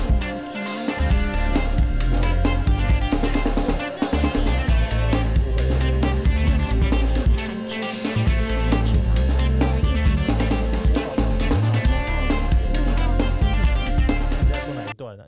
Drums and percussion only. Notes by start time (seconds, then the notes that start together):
0.09 kick
0.22 ride
0.67 open hi-hat
0.78 ride
0.88 snare, ride
1.10 kick, ride
1.34 ride
1.55 snare, ride
1.67 snare
1.78 kick, ride
2.00 ride
2.13 snare
2.23 ride
2.45 snare, ride
2.67 kick, ride
2.89 kick, ride
3.01 ride
3.11 snare, ride
3.23 snare, ride
3.34 snare, ride
3.46 snare, ride
3.57 snare, ride
3.68 snare, ride
3.80 ride
4.02 snare, ride
4.13 snare, ride
4.24 snare, ride
4.34 snare, ride
4.46 snare, ride
4.68 kick, ride
4.91 ride
5.12 snare, ride
5.25 snare
5.36 kick, ride
5.58 ride
5.70 snare
5.81 ride
6.03 snare, ride
6.25 kick, ride
6.48 kick, ride
6.60 ride
6.70 ride
6.82 kick
6.92 snare, ride
7.04 snare
7.15 snare, ride
7.26 kick
7.38 ride
7.82 open hi-hat
7.94 ride
8.04 snare, ride
8.27 kick, ride
8.49 ride
8.72 snare, ride
8.83 snare
8.94 kick, ride
9.16 ride
9.29 snare
9.39 ride
9.61 snare, ride
9.83 kick, ride
10.06 kick, ride
10.17 ride
10.28 snare, ride
10.40 snare, ride
10.51 snare, ride
10.62 snare
10.73 snare, ride
10.85 kick
10.95 snare, ride
11.07 snare
11.18 snare, ride
11.29 snare
11.39 snare, ride
11.51 snare, ride
11.63 snare
11.74 snare, ride
11.85 kick, ride
12.07 ride
12.30 snare, ride
12.41 snare
12.51 kick, ride
12.74 ride
12.86 snare
12.97 ride
13.20 snare, ride
13.41 kick, ride
13.64 kick, ride
13.76 ride
13.86 ride
13.98 kick
14.09 snare, ride
14.21 snare
14.32 snare, ride
14.42 kick
14.54 ride